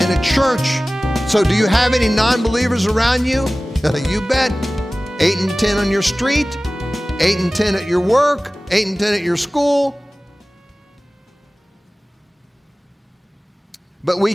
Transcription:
Already playing: G2 D#3 A#3 C4 F4 G4 D5
0.00 snare, hi-hat pedal, ride
0.16 kick
0.29 C2 D#4, hi-hat pedal, ride
0.45 ride
0.58 C3, hi-hat pedal, ride
0.87 G4, hi-hat pedal, ride
1.02 C2 D#3 A#3 C4 D4 G4, ride
1.16 snare, hi-hat pedal, ride
1.44 A#2 G4, kick, snare, hi-hat pedal, ride
1.59 D#3 A#3 C4 D4 A#4
1.73 D2 C5, kick, hi-hat pedal, ride
2.01 E3 A3 C4 D4 F#4, kick, hi-hat pedal, ride
2.17 C2 E3 A3 C4 D4 F#4, ride
2.31 snare, hi-hat pedal, ride
2.46 muted fretless electric bass stroke, kick
2.60 F#2, hi-hat pedal, ride
2.75 snare, ride
2.89 D2, hi-hat pedal, ride
3.04 kick
3.17 hi-hat pedal, ride
3.33 C2 E3 A3 C4 D4 A4, ride
3.46 snare, hi-hat pedal, ride
3.63 muted fretless electric bass stroke
3.75 D2, kick, hi-hat pedal, ride
3.90 E3 A3 C4 D4 E4, ride
4.05 G1 B3 B4, kick, hi-hat pedal, ride
4.33 G3 A3 B3 D4 F#4 A4, muted fretless electric bass stroke, kick, hi-hat pedal, ride
4.48 D2 G3 A3 B3 D4 F#4, ride
4.63 snare, hi-hat pedal, ride
4.78 D4, kick
4.91 G1 B4, hi-hat pedal, ride
5.06 ride
5.20 G2, hi-hat pedal, ride
5.48 F#4 D5, hi-hat pedal, ride
5.64 G1 G3 A3 B3 D4 F#4, ride
5.78 E4, snare, hi-hat pedal, ride
5.93 snare
6.06 B1 B4, kick, snare, hi-hat pedal, ride
6.22 G3 A3 B3 D4 F#4
6.35 C#2 B3 A#4, kick, hi-hat pedal, ride
6.63 E3 G#3 B3 D#4 F#4 B4, kick, hi-hat pedal, ride
6.80 B1 E3 G#3 B3 D#4 F#4, ride
6.94 snare, hi-hat pedal, ride
7.09 D#4, muted fretless electric bass stroke, kick
7.23 E2 C#5, hi-hat pedal, ride
7.39 snare, ride
7.51 F#2 D#5, hi-hat pedal, ride
7.67 kick
7.80 F#4, hi-hat pedal, ride
7.96 E2 E3 G#3 A#3 C#4 F#4, ride
8.09 E4 A#4, snare, hi-hat pedal, ride
8.25 muted fretless electric bass stroke
8.37 F#2 F#4, kick, hi-hat pedal, ride
8.54 E3 G#3 A#3 C#4 G#4, ride
8.67 B1 B3, kick, hi-hat pedal, ride
8.95 D#3 A#3 B3 C#4 F4 F#4, muted fretless electric bass stroke, kick, hi-hat pedal, ride
9.10 F#2 D#3 A#3 B3 C#4 F#4 F5, ride
9.25 snare, hi-hat pedal, ride
9.40 D#4, kick
9.54 B1 A#4, hi-hat pedal, ride
9.70 snare, ride
9.83 B2 F#4, hi-hat pedal, ride
10.12 F#4 B4, hi-hat pedal, ride
10.27 B1 D#3 A#3 B3 C#4 F#4, ride
10.40 F4 C#5, snare, hi-hat pedal, ride
10.56 snare
10.69 G#2, kick, snare, hi-hat pedal, ride
10.85 D#3 A#3 B3 C#4 F#4
10.98 A#1 C4 C5, kick, snare, hi-hat pedal
11.27 F3 G#3 C4 D4 G4 G#4, snare, hi-hat pedal
11.42 G#1 F3 G#3 C4 G4 D5, snare
11.56 A#4, hi-hat pedal, high tom
11.71 F4, muted fretless electric bass stroke
11.85 D2 D#4, hi-hat pedal, high tom
12.00 mid tom
12.13 A#1, hi-hat pedal, mid tom
12.43 G4, hi-hat pedal, mid tom
12.56 G#1 F3 G#3 C4 G4 D5, mid tom
12.71 F4, hi-hat pedal, mid tom
13.00 A#1, floor tom, hi-hat pedal
13.14 F3 G#3 C4 D4 G4, floor tom

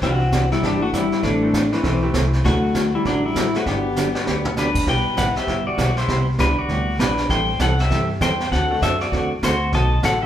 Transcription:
0.02 C2 C3 E3 G3 C4 D4 E4 F#4 G4, brush sweep, kick, snare
0.32 C3 E3 D4 G4, kick, snare, hi-hat pedal
0.51 G3 E4, snare
0.62 G1 C3 E3 G3 C4 D4 E4 G4, brush sweep, kick, snare
0.82 A3 F#4
0.93 C3 E3 G3 D4 E4 G4, kick, snare, hi-hat pedal
1.12 snare
1.23 A1 E3 A3 C4 D4 E4 A4, brush sweep, kick, snare
1.42 E3 A3 C4 E4 A4
1.53 E3 A3 C4 E4 A4, kick, snare, hi-hat pedal
1.72 E3 A3 C4 E4 B4, snare
1.83 B1 E3 A3 C4 E4 A4, brush sweep, kick, snare
2.02 E3 A3 C4 E4 G4
2.14 C2 E3 A3 C4 E4 A4, kick, snare, hi-hat pedal
2.33 snare
2.44 D2 D3 F#3 A3 D4 E4 F#4, brush sweep, kick, snare
2.75 D3 F#3 A3 E4 F#4, kick, snare, hi-hat pedal
2.95 G3 E4
3.04 A1 D3 F#3 A3 D4 E4 F#4, brush sweep, kick, snare
3.25 G3 E4
3.36 D3 F#3 A3 E4 F#4, kick, snare, hi-hat pedal
3.54 A3 F#4, snare
3.66 G1 D3 F#3 B3 D4 G4, brush sweep, kick, snare
3.96 D3 F#3 B3 D4 G4, snare, hi-hat pedal
4.15 G3 B3 D4 F#4 G4, snare
4.27 D2 D3 F#3 B3 D4 G4, snare
4.45 mid tom
4.57 D3 F#3 B3 D4 G4 B4, snare, hi-hat pedal
4.75 kick, crash
4.87 B1 G3 B3 D4 E4 G4 B4 G5, brush sweep, kick, snare
5.17 A1 G3 B3 E4 G4 B4 F#5, kick, snare, hi-hat pedal
5.36 G4 E5, muted upright bass stroke, snare
5.47 G1 G3 B3 E4 G4, brush sweep, kick, snare
5.67 F#4 D5, muted upright bass stroke
5.77 B1 G3 B3 E4 G4, kick, snare, hi-hat pedal
5.96 E4 C5, snare
6.08 C2 C3 G3 B3 E4 G4, brush sweep, kick, snare
6.38 C#2 C3 G3 B3 D4 E4 G4 B4, kick, snare, hi-hat pedal
6.58 F#4 D5, muted upright bass stroke
6.69 D2 C3 G3 B3 E4 G4, brush sweep, kick, snare
6.99 A#1 C3 G3 B3 D4 E4 G4 B4, kick, snare, hi-hat pedal
7.17 snare
7.29 A1 E3 G3 C4 E4 A4 C5 G5, brush sweep, kick, snare
7.59 C2 E3 G3 C4 E4 A4 F#5, kick, snare, hi-hat pedal
7.79 G4 E5, snare
7.90 G2 E3 G3 C4 E4 A4, brush sweep, kick, snare
8.21 E2 E3 G3 C4 E4 A4 C5 G5, kick, snare, hi-hat pedal
8.40 snare
8.51 D2 D3 A3 C4 F#4 A4 F#5, brush sweep, kick, snare
8.70 A3 C4 D4 F#4 A4
8.82 F#2 D3 A3 C4 F#4 A4 E5, kick, snare, hi-hat pedal
9.00 F#4 D5, snare
9.12 E2 D3 A3 C4 F#4 A4, brush sweep, kick, snare
9.42 D2 D3 A3 C4 F#4 A4 C5, kick, snare, hi-hat pedal
9.72 B1 B2 F#3 A3 D#4 F#4 D#5 A5, brush sweep, kick, snare
10.03 A1 B2 F#3 A3 D#4 F#4 A4 F#5, kick, snare, hi-hat pedal
10.22 D#3 A3 B3 G4 A4 E5 F#5

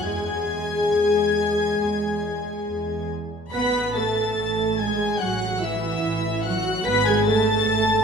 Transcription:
0.03 E2 G#3 G#4 G#5 G#6
0.93 E2
1.80 E2
2.66 E2
3.52 A1 B3 B4 B5 B6
3.95 A3 A4 A5 A6
4.37 A1
4.78 G#3 G#4 G#5 G#6
5.20 A1 F#3 F#4 F#5 F#6
5.62 E3 E4 E5 E6
6.03 A1
6.44 F#3 F#4 F#5 F#6
6.85 G#1 B3 B4 B5 B6
7.06 G#3 G#4 G#5 G#6
7.25 A3 A4 A5 A6
7.66 G#1

